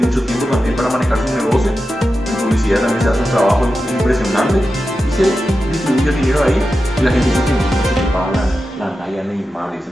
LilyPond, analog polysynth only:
\new Staff \with { instrumentName = "Analog polysynth" } { \time 4/4 \key c \mixolydian \tempo 4 = 121 r8 <bes e' g' c''>8. <c' e' g' c''>4 <bes e' g' d''>8. <bes e' g' c''>16 r8 <bes e' g' e''>16~ | <bes e' g' e''>8 <bes e' g' c''>8. <bes e' g' c''>4 <bes e' g' d''>8. <bes e' g' c''>16 r8 <a e' f' e''>16~ | <a e' f' e''>8 <a e' f' c''>8. <a e' f' c''>4 <a e' f' d''>8. <e' f' c''>16 r8 <g d' f' d''>16~ | <g d' f' d''>8 <g d' f' bes'>8. <g d' f' bes'>4 <g d' f' c''>8. r16 <g d' f' g'>16 <g d' f' bes'>16 r16 |
<bes e' g' c''>16 r8 <bes e' g' c''>8 r2 r8. | }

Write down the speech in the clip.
mucho tiempo también para manejar su negocio. En publicidad también se hace un trabajo impresionante y se distribuye el dinero ahí. Y la gente dice que mucho le paga la, la Naya Neymar. Dice,